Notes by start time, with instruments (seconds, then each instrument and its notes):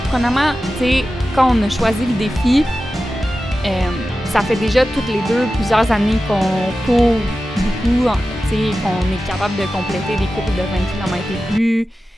Already playing: distorted electric guitar A3
0.05 picked electric bass F1, distorted electric guitar F2 C3 F3, lead electric guitar E5, kick, crash
0.20 lead electric guitar C5
0.34 picked electric bass F1, distorted electric guitar F2 C3 F3, lead electric guitar G4, open hi-hat
0.62 picked electric bass C2, distorted electric guitar F2 C3 F3, lead electric guitar F4, snare, open hi-hat
0.91 picked electric bass F1, distorted electric guitar F2 C3 F3, kick, open hi-hat
1.20 picked electric bass F1, distorted electric guitar F2 C3 F3, kick, open hi-hat
1.49 distorted electric guitar F2 C3 F3, picked electric bass F2, kick, snare, open hi-hat
1.78 picked electric bass F1, distorted electric guitar F2 C3 F3, snare, open hi-hat
2.07 picked electric bass D2, distorted electric guitar F2 C3 F3, open hi-hat
2.36 picked electric bass F1, distorted electric guitar F2 C3 F3, lead electric guitar A5, kick, open hi-hat
2.53 lead electric guitar G5
2.65 picked electric bass F1, distorted electric guitar F2 C3 F3, lead electric guitar A5, open hi-hat
2.80 lead electric guitar G5
2.93 picked electric bass C2, distorted electric guitar F2 C3 F3, lead electric guitar F5, snare, open hi-hat
3.08 lead electric guitar E5
3.22 picked electric bass F1, distorted electric guitar F2 C3 F3, lead electric guitar F5, kick, open hi-hat
3.38 lead electric guitar E5
3.50 picked electric bass F1, distorted electric guitar F2 C3 F3, lead electric guitar D5, kick, open hi-hat
3.66 lead electric guitar C5
3.81 picked electric bass F2, distorted electric guitar F2 C3 F3, lead electric guitar D5, kick, snare, open hi-hat
3.97 lead electric guitar C5
4.09 picked electric bass F1, distorted electric guitar F2 C3 F3, lead electric guitar A4, high tom
4.25 snare
4.39 picked electric bass D2, distorted electric guitar F2 C3 F3, lead electric guitar A4, snare
4.53 snare
4.67 picked electric bass D2, distorted electric guitar D3 E3 A3 D4, kick, crash
4.96 picked electric bass D2, distorted electric guitar D3 A3 D4, lead electric guitar C6, open hi-hat
5.11 lead electric guitar A5
5.25 picked electric bass A2, distorted electric guitar D3 A3 D4, lead electric guitar G5, snare, open hi-hat
5.40 lead electric guitar A5
5.54 picked electric bass D2, distorted electric guitar D3 A3 D4, lead electric guitar G5, kick, open hi-hat
5.70 lead electric guitar E5
5.83 picked electric bass D2, distorted electric guitar D3 A3 D4, lead electric guitar D#5, kick, open hi-hat
5.99 lead electric guitar D5
6.11 distorted electric guitar D3 A3 D4, picked electric bass D3, lead electric guitar E5, kick, snare, open hi-hat
6.27 lead electric guitar D5
6.41 picked electric bass D2, distorted electric guitar D3 A3 D4, lead electric guitar C5, snare, open hi-hat
6.56 lead electric guitar A4
6.70 picked electric bass B1, distorted electric guitar D3 A3 D4, lead electric guitar C5, open hi-hat
6.84 lead electric guitar A4, snare
6.98 picked electric bass D2, distorted electric guitar D3 E3 A3 D4, lead electric guitar A4, kick, open hi-hat
7.27 picked electric bass D2, distorted electric guitar D3 A3 D4, open hi-hat
7.55 picked electric bass A2, distorted electric guitar D3 A3 D4, snare, open hi-hat
7.84 picked electric bass D2, distorted electric guitar D3 A3 D4, kick, open hi-hat
8.13 picked electric bass D2, distorted electric guitar D3 A3 D4, kick, open hi-hat
8.42 distorted electric guitar D3 A3 D4, picked electric bass D3, kick, snare, open hi-hat
8.72 picked electric bass A1, distorted electric guitar D3 A3 D4, snare, open hi-hat
9.01 picked electric bass G1, distorted electric guitar G2 D3 G3 B3 D4, kick, open hi-hat
9.17 snare
9.31 picked electric bass G1, distorted electric guitar G2 D3 G3, crash
9.60 picked electric bass G1, distorted electric guitar G2 D3 G3, lead electric guitar D6, open hi-hat
9.74 lead electric guitar A5
9.88 picked electric bass D2, distorted electric guitar G2 D3 G3, lead electric guitar G5, snare, open hi-hat
10.04 lead electric guitar A5
10.18 picked electric bass G1, distorted electric guitar G2 D3 G3, lead electric guitar G5, kick, open hi-hat
10.35 lead electric guitar E5
10.47 picked electric bass G1, distorted electric guitar G2 D3 G3, lead electric guitar D5, kick, open hi-hat
10.62 lead electric guitar D5
10.76 picked electric bass G2, distorted electric guitar G2 D3 G3, lead electric guitar E5, kick, snare, open hi-hat
10.92 lead electric guitar D5
11.06 picked electric bass G1, distorted electric guitar G2 D3 G3, lead electric guitar D5, snare, open hi-hat
11.20 lead electric guitar A4
11.34 picked electric bass E1, distorted electric guitar G2 D3 G3, lead electric guitar D5, open hi-hat
11.49 lead electric guitar A4, snare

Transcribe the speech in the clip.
Premièrement, tu sais, quand on a choisi le défi, euh, ça fait déjà toutes les deux plusieurs années qu'on court beaucoup, qu'on est capable de compléter des courses de 20 km et plus.